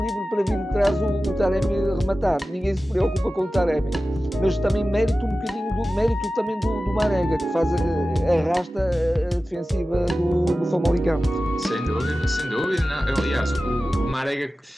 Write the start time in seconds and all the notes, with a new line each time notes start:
Already playing: B3 C#4 D#4 F#4 A#4 A#5
0.09 closed hi-hat
0.47 B3 C#4 D#4 F#4 C#5 F#5, muted fingered electric bass stroke, kick, closed hi-hat
0.71 G#1
0.85 C#2 B3 C#4 D#4 F4 G#4 D#5, cross-stick, closed hi-hat, high conga
1.08 muted conga, high conga
1.24 F1 B3 C#4 D#4 F4 G#4 C#5, closed hi-hat
1.61 F#1 A#3 C#4 E4 F#4, kick, closed hi-hat, muted conga, low conga
1.65 G#4
1.85 muted conga
2.00 kick, closed hi-hat, high conga
2.23 high conga
2.39 muted fingered electric bass stroke, cross-stick, closed hi-hat
2.61 C#2, muted conga
2.77 open hi-hat, high conga, low conga
3.00 D#5, kick
3.16 C#5, kick, closed hi-hat, muted conga
3.39 A#4, muted conga
3.54 A#3 C#4 E4 F#4, muted fingered electric bass stroke, kick, closed hi-hat
3.58 A#4
3.78 G#1
3.92 C2 C4 D4 E4 G4, cross-stick, closed hi-hat, high conga
3.96 A4
4.16 muted conga, high conga
4.32 A1 D3 C4 E4 G4 A4 D#5, closed hi-hat
4.70 B1 B3 C#4 D#4 F#4 G#4, kick, closed hi-hat, muted conga, low conga
4.93 muted conga
5.08 F#5, kick, closed hi-hat, high conga
5.30 high conga
5.47 G#5, muted fingered electric bass stroke, cross-stick, closed hi-hat, muted conga
5.70 F#1, muted conga
5.84 A#5, open hi-hat, high conga, low conga
6.08 kick
6.24 closed hi-hat
6.47 muted conga
6.62 B3 C#4 D#4 F#4 B4 B5, muted fingered electric bass stroke, kick, closed hi-hat
6.86 A#1
7.00 B1 A3 C#4 D#4 F#4 A5, cross-stick, closed hi-hat, muted conga, high conga
7.04 A4
7.23 muted conga, high conga
7.40 C#4 D#4 F#4 G#4 A4 G#5, muted fingered electric bass stroke, closed hi-hat
7.63 C#2
7.77 E2 G#3 C#4 D#4 F#4 B4, kick, closed hi-hat, muted conga, low conga
8.16 kick, closed hi-hat, high conga
8.38 high conga
8.54 muted fingered electric bass stroke, cross-stick, closed hi-hat
8.77 B1, muted conga
8.92 open hi-hat, high conga, low conga
9.16 kick
9.31 kick, closed hi-hat
9.54 A#4 D#5, muted conga
9.69 G#4 C#5, muted fingered electric bass stroke, kick, closed hi-hat
9.94 G#1 F#4 B4
10.08 D#2 G3 C#4 D#4 F#4, cross-stick, closed hi-hat, high conga
10.12 B4
10.31 D#2, muted conga, high conga
10.47 D#3 G3 C#4 D#4 F#4 B4, closed hi-hat
10.85 G#1 G#3 B3 C#4 D#4 F#4 A#4, kick, closed hi-hat, muted conga, low conga
11.24 B3 C#4 D#4 F#4 A#4 C#6, kick, closed hi-hat, high conga
11.46 high conga
11.62 D#6, muted fingered electric bass stroke, snare, closed hi-hat, muted conga
11.85 D#2, muted conga
11.98 F6, open hi-hat, high conga, low conga
12.03 F#6
12.24 kick
12.39 closed hi-hat, muted conga
12.62 muted conga
12.77 F6, muted fingered electric bass stroke, kick, closed hi-hat
13.00 G#1, high conga
13.16 C#2 C#3 G#3 C#4 D#4 F4 B4, snare, closed hi-hat, muted conga, high conga
13.39 high conga
13.55 F1 D#6, closed hi-hat
13.79 C#6
13.93 F#1 F#3 G#3 C#4 E4 F#4 G#4 A#4, kick, closed hi-hat, muted conga, low conga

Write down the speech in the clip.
livre para vir de trás o, o Taremi rematar. Ninguém se preocupa com o Taremi. Mas também mérito um bocadinho do mérito também do, do Marega, que faz, eh, arrasta a defensiva do, do Famalicão. Sem dúvida, sem dúvida. Não. Aliás, o, o Marega